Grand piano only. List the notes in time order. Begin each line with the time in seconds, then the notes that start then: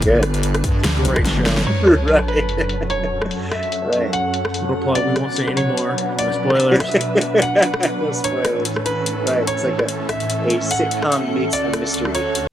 1.67 C#5
2.28 B4
2.90 C#5
3.51 E5
4.13 F#5
4.95 D5
5.57 C#5
6.19 D5
6.80 E5
7.42 F#5
8.24 C#5
8.86 B4
9.47 C#5
10.09 E5
10.71 F#5
11.53 D5
12.15 C#5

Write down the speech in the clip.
good it's a great show. right. right. Little plug. We won't say any more. No spoilers. no spoilers. Right. It's like a, a sitcom meets a mystery.